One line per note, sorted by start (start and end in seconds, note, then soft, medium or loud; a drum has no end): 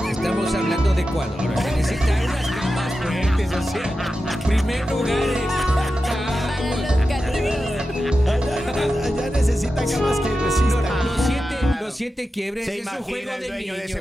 0.00 0.13 A2 medium
0.00 0.58 F#3 medium
0.00 0.58 A3 medium
0.00 0.58 C#4 medium
0.00 pandeiro medium
0.00 tamborim medium
0.00 shaker medium
0.16 0.75 A2 medium
0.16 0.70 A2 medium
0.16 0.49 F#4 medium
0.16 pandeiro medium
0.16 shaker medium
0.16 surdo medium
0.32 pandeiro soft
0.32 tamborim medium
0.32 shaker soft
0.46 1.09 E4 medium
0.46 pandeiro medium
0.46 tamborim medium
0.61 1.03 F#3 medium
0.61 1.04 A3 medium
0.61 1.04 C#4 medium
0.61 pandeiro medium
0.61 shaker medium
0.78 1.31 C#2 medium
0.78 1.37 A2 medium
0.78 pandeiro medium
0.78 shaker medium
0.78 surdo loud
0.94 pandeiro soft
0.94 shaker soft
1.07 1.37 F#3 medium
1.07 1.37 A3 soft
1.07 1.37 C#4 medium
1.07 pandeiro medium
1.07 tamborim medium
1.22 pandeiro medium
1.22 tamborim medium
1.22 shaker medium
1.39 1.92 B1 medium
1.39 1.98 B2 medium
1.39 1.50 F#3 medium
1.39 1.50 C#4 medium
1.39 1.51 D#4 medium
1.39 pandeiro medium
1.39 tamborim medium
1.39 shaker medium
1.39 surdo medium
1.55 1.96 F#3 medium
1.55 1.96 C#4 medium
1.55 1.96 D#4 medium
1.55 pandeiro soft
1.55 tamborim medium
1.55 shaker soft
1.70 pandeiro medium
1.70 surdo medium
1.84 pandeiro medium
1.84 tamborim medium
1.84 shaker medium
2.01 2.27 B1 loud
2.01 2.42 F#3 medium
2.01 2.42 C#4 soft
2.01 2.42 D#4 medium
2.01 pandeiro medium
2.01 tamborim medium
2.01 shaker medium
2.01 surdo loud
2.16 pandeiro soft
2.16 shaker soft
2.30 2.57 B1 medium
2.30 pandeiro medium
2.30 shaker medium
2.44 2.57 F#3 medium
2.44 2.57 C#4 medium
2.44 2.57 D#4 medium
2.44 pandeiro medium
2.44 tamborim medium
2.44 shaker medium
2.62 3.14 B1 medium
2.62 3.21 B2 medium
2.62 2.91 F#3 medium
2.62 2.91 C#4 medium
2.62 2.92 D#4 medium
2.62 pandeiro medium
2.62 shaker medium
2.62 surdo medium
2.77 pandeiro soft
2.77 tamborim medium
2.77 shaker soft
2.91 pandeiro medium
2.91 tamborim medium
2.91 shaker medium
3.05 3.22 F#3 medium
3.05 3.49 C#4 medium
3.05 3.49 D#4 medium
3.05 pandeiro medium
3.05 shaker medium
3.23 3.75 F#2 medium
3.23 3.52 F#3 medium
3.23 pandeiro medium
3.23 shaker medium
3.23 surdo loud
3.39 pandeiro soft
3.39 shaker soft
3.53 3.73 F#3 medium
3.53 3.74 C#4 medium
3.53 3.74 D#4 medium
3.53 pandeiro medium
3.53 tamborim medium
3.67 pandeiro medium
3.67 tamborim medium
3.67 shaker medium
3.84 4.36 A1 loud
3.84 4.43 A2 medium
3.84 4.03 F#3 medium
3.84 4.03 C#4 medium
3.84 4.03 E4 medium
3.84 pandeiro medium
3.84 tamborim medium
3.84 shaker medium
3.84 surdo medium
4.00 pandeiro soft
4.00 tamborim medium
4.00 shaker soft
4.13 4.33 F#3 medium
4.13 4.33 C#4 medium
4.13 4.33 E4 medium
4.13 pandeiro medium
4.13 shaker medium
4.28 pandeiro medium
4.28 tamborim medium
4.28 shaker medium
4.45 4.72 A1 loud
4.45 5.04 E3 medium
4.45 4.87 F#3 soft
4.45 4.87 C#4 medium
4.45 4.87 E4 medium
4.45 pandeiro medium
4.45 tamborim medium
4.45 shaker medium
4.45 surdo loud
4.60 pandeiro soft
4.60 shaker soft
4.73 5.02 A1 medium
4.73 pandeiro medium
4.88 5.31 C#4 medium
4.88 5.32 E4 medium
4.88 5.32 A#4 medium
4.88 pandeiro medium
4.88 tamborim medium
4.88 shaker medium
5.05 5.59 F#1 medium
5.05 5.65 F#3 medium
5.05 5.35 G#4 medium
5.05 pandeiro medium
5.05 shaker medium
5.05 surdo medium
5.22 pandeiro soft
5.22 tamborim medium
5.22 shaker soft
5.35 5.63 C#4 medium
5.35 5.63 E4 medium
5.35 5.94 F#4 medium
5.35 5.63 A#4 medium
5.35 pandeiro medium
5.35 tamborim medium
5.35 shaker medium
5.50 pandeiro medium
5.50 shaker medium
5.67 6.20 C#2 medium
5.67 6.26 C#3 medium
5.67 6.09 C#4 medium
5.67 6.09 E4 medium
5.67 6.09 A#4 medium
5.67 pandeiro medium
5.67 shaker medium
5.67 surdo loud
5.82 pandeiro soft
5.82 shaker soft
5.97 pandeiro medium
5.97 tamborim medium
6.11 6.54 B3 medium
6.11 6.54 E4 medium
6.11 6.54 A4 medium
6.11 pandeiro medium
6.11 tamborim medium
6.11 shaker medium
6.28 6.81 F#1 loud
6.28 6.87 F#3 medium
6.28 pandeiro medium
6.28 tamborim medium
6.28 shaker medium
6.28 surdo medium
6.44 pandeiro soft
6.44 tamborim medium
6.44 shaker soft
6.58 6.85 B3 medium
6.58 6.85 E4 medium
6.58 6.85 A4 medium
6.58 pandeiro medium
6.72 pandeiro medium
6.72 tamborim medium
6.72 shaker medium
6.89 7.16 F#1 medium
6.89 7.48 F#3 medium
6.89 7.19 B3 medium
6.89 7.19 E4 medium
6.89 7.19 A4 medium
6.89 pandeiro medium
6.89 tamborim medium
6.89 shaker medium
6.89 surdo loud
7.06 pandeiro soft
7.06 shaker soft
7.19 7.46 F#1 medium
7.19 pandeiro medium
7.19 shaker medium
7.33 7.91 B3 medium
7.33 7.91 E4 medium
7.33 7.91 G#4 medium
7.33 pandeiro medium
7.33 tamborim medium
7.33 shaker medium
7.50 8.03 E1 medium
7.50 8.09 E3 medium
7.50 pandeiro medium
7.50 shaker medium
7.50 surdo medium
7.66 pandeiro soft
7.66 tamborim medium
7.66 shaker soft
7.80 pandeiro medium
7.80 tamborim medium
7.94 8.37 B3 medium
7.94 8.37 E4 medium
7.94 8.37 G#4 medium
7.94 pandeiro medium
7.94 shaker medium
8.12 8.65 B1 medium
8.12 8.70 B2 medium
8.12 pandeiro medium
8.12 shaker medium
8.12 surdo loud
8.28 pandeiro soft
8.28 shaker soft
8.42 8.71 B3 medium
8.42 8.71 E4 medium
8.42 8.71 G#4 medium
8.42 pandeiro medium
8.42 tamborim medium
8.57 pandeiro medium
8.57 tamborim medium
8.57 shaker medium
8.74 9.26 E1 loud
8.74 9.32 E3 medium
8.74 9.00 C#4 medium
8.74 9.00 D#4 medium
8.74 9.00 G#4 medium
8.74 pandeiro medium
8.74 tamborim medium
8.74 shaker medium
8.74 surdo medium
8.89 pandeiro soft
8.89 tamborim medium
8.89 shaker soft
9.03 9.30 C#4 medium
9.03 9.30 D#4 medium
9.03 9.30 G#4 medium
9.03 pandeiro medium
9.03 shaker medium
9.18 pandeiro medium
9.18 tamborim medium
9.18 shaker medium
9.34 9.61 E1 loud
9.34 9.93 E3 soft
9.34 9.64 C#4 soft
9.34 9.64 D#4 medium
9.34 9.64 G#4 medium
9.34 pandeiro medium
9.34 tamborim medium
9.34 shaker medium
9.34 surdo loud
9.51 pandeiro soft
9.51 shaker soft
9.64 9.91 E1 medium
9.64 pandeiro medium
9.64 shaker medium
9.78 10.36 C#4 medium
9.78 10.36 E4 medium
9.78 10.37 A#4 medium
9.78 pandeiro medium
9.78 tamborim medium
9.78 shaker medium
9.95 10.48 F#1 medium
9.95 10.55 F#3 medium
9.95 10.25 G#4 medium
9.95 pandeiro medium
9.95 shaker medium
9.95 surdo medium
10.11 pandeiro soft
10.11 tamborim medium
10.11 shaker soft
10.25 10.83 F#4 loud
10.25 pandeiro medium
10.25 tamborim medium
10.25 shaker medium
10.39 10.82 C#4 medium
10.39 10.82 E4 medium
10.39 10.82 A#4 medium
10.39 pandeiro medium
10.39 shaker medium
10.57 11.09 C#2 medium
10.57 11.16 C#3 medium
10.57 pandeiro medium
10.57 shaker medium
10.57 surdo loud
10.73 pandeiro soft
10.73 shaker soft
10.86 11.07 C#4 medium
10.86 11.07 E4 medium
10.86 11.07 A#4 medium
10.86 pandeiro medium
10.86 tamborim medium
11.01 pandeiro medium
11.01 tamborim medium
11.01 shaker medium
11.17 11.30 B1 loud
11.17 11.28 B3 loud
11.17 11.28 C#4 loud
11.17 11.28 D#4 medium
11.17 surdo medium
11.61 11.73 B1 medium
11.61 11.73 B3 loud
11.61 11.73 C#4 medium
11.61 11.73 D#4 loud
11.61 surdo loud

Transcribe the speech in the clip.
Estamos hablando de Ecuador. O sea, necesitan unas camas fuertes. O sea, primer lugar en. Para Vamos. los gatitos. Allá, no- allá necesitan camas que resistan. los siete, los siete quiebres Se es un juego imagina el de dueño de ese